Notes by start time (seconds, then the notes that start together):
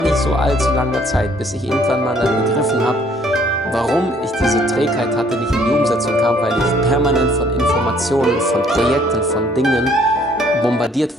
0.04 C2 D4 E4 G4 C5
0.37 D4 E4 C5
0.50 E5
0.59 D4 E4 G4 C5 D5
0.92 D4 E4 C5
1.14 G2
1.68 D4 E4 G4 C5 D5
2.01 D4 E4 C5
2.15 F5
2.22 A2 C4 E4 G4 A4 F5
2.37 E5
2.56 C4 E4 A4
2.67 G4 F5
2.77 C4 E4 G4 A4 E5
3.24 D5
3.32 E2 C5
3.65 C4 E4 A4
3.86 C4 E4 G4 A4 E5
4.19 C4 E4 A4
4.33 G5
4.40 A2 D4 F4 A4 C5 F5
4.73 D4 F4 C5
4.87 D5
4.94 D4 F4 A4 C5
5.31 E5
5.49 A2 D5
5.82 D4 F4 C5
6.03 D4 F4 A4 C5
6.07 D5
6.36 D4 F4 C5
6.50 F5
6.57 B1 D4 F4 A4 B4 F5
6.72 E5
6.91 D4 F4 B4
7.04 F5
7.11 D4 F4 A4 B4
7.15 E5
7.59 D5
7.67 F2 B4
7.99 D4 F4 B4
8.20 D4 F4 A4 B4 D5
8.53 D4 F4 B4
8.68 F5
8.74 E2 D4 E4 A4 B4 E5
9.06 D4 E4 B4
9.29 D4 E4 A4 B4
9.64 G5
9.82 B1
9.86 A5
10.15 D4 E4 B4
10.29 G5
10.37 D4 E4 A4 B4 D5
10.70 D4 E4 B4
10.83 F5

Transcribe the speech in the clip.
nicht so allzu langer Zeit, bis ich irgendwann mal dann begriffen habe, Warum ich diese Trägheit hatte, nicht in die Umsetzung kam, weil ich permanent von Informationen, von Projekten, von Dingen bombardiert